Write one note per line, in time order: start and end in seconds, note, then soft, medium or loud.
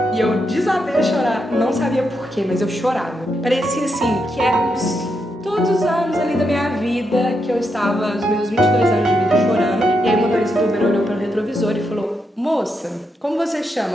0.00 1.70 G#1 medium
0.00 1.70 G#2 medium
0.00 1.76 F#4 medium
0.00 0.96 B4 medium
0.00 0.94 D#5 medium
0.00 1.76 F#5 loud
0.23 0.96 F#3 medium
0.23 0.97 G#3 soft
0.23 0.97 B3 medium
0.94 1.72 F#3 soft
0.94 1.51 D#4 medium
0.94 1.51 B4 medium
0.94 1.50 D#5 medium
0.99 1.72 G#3 soft
0.99 1.72 B3 medium
1.52 2.49 C#4 medium
1.52 3.01 F4 soft
1.52 3.02 A#4 medium
1.52 3.00 C#5 medium
1.75 3.99 A#1 medium
1.75 3.99 A#2 medium
2.50 3.24 F3 soft
2.50 3.24 A#3 soft
2.50 3.24 C#4 soft
3.26 4.00 F3 soft
3.26 4.01 A#3 soft
3.26 4.01 C#4 soft
3.62 3.93 C#5 medium
3.62 3.92 C#6 medium
3.93 4.01 B5 medium
4.01 6.30 D#1 medium
4.01 6.30 D#2 medium
4.01 4.38 A#4 medium
4.01 4.38 F5 medium
4.01 4.38 F#5 medium
4.01 4.38 A#5 medium
4.40 4.48 A#4 medium
4.40 4.47 A#5 medium
4.45 4.53 B5 medium
4.53 5.52 A#4 medium
4.53 5.52 F#5 medium
4.53 5.59 A#5 medium
4.80 5.55 F3 soft
4.80 5.55 F#3 soft
4.80 5.55 D#4 soft
5.57 6.31 F3 soft
5.57 6.31 F#3 soft
5.57 5.82 D#4 soft
5.57 5.81 F#4 medium
5.57 5.81 F#5 medium
5.82 6.13 D#4 medium
5.82 6.15 D#5 medium
6.13 7.61 F4 soft
6.13 7.61 A4 medium
6.13 7.61 C#5 medium
6.13 7.60 F5 medium
6.34 8.53 F#1 medium
6.34 8.54 F#2 medium
7.11 7.82 F#3 medium
7.11 7.82 A3 soft
7.11 7.83 C#4 medium
7.83 8.55 F#3 soft
7.83 8.55 A3 medium
7.83 8.55 C#4 medium
8.22 8.56 G#4 medium
8.22 8.59 G#5 loud
8.57 10.76 G#1 medium
8.57 10.76 G#2 medium
8.57 8.81 F#4 medium
8.57 8.80 B4 medium
8.57 8.80 D#5 medium
8.57 8.82 F#5 loud
8.82 9.05 F4 medium
8.82 9.07 F5 loud
9.05 9.29 F#4 medium
9.05 9.28 F#5 loud
9.31 10.04 F#3 medium
9.31 10.04 G#3 medium
9.31 10.05 B3 medium
9.31 9.55 D#4 medium
9.31 9.56 D#5 loud
9.56 9.80 F4 medium
9.56 9.82 F5 medium
9.81 10.05 F#4 medium
9.81 10.07 F#5 loud
10.05 10.78 F#3 soft
10.05 10.78 G#3 soft
10.05 10.78 B3 medium
10.05 10.30 G#4 medium
10.05 10.32 G#5 medium
10.31 10.55 F4 medium
10.31 10.56 F5 medium
10.56 10.80 D#4 medium
10.56 10.78 D#5 medium
10.79 12.03 A#1 medium
10.79 12.03 A#2 medium
10.79 11.54 C#4 soft
10.79 12.03 F4 medium
10.79 12.03 A#4 medium
10.79 12.03 C#5 medium
11.55 12.03 F3 soft
11.55 12.03 A#3 soft
11.55 12.03 C#4 medium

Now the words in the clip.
E eu desabei a chorar, não sabia porquê, mas eu chorava. Parecia assim, que eram uns todos os anos ali da minha vida que eu estava, os meus 22 anos de vida, chorando. E aí o motorista do Uber olhou pelo retrovisor e falou: Moça, como você chama?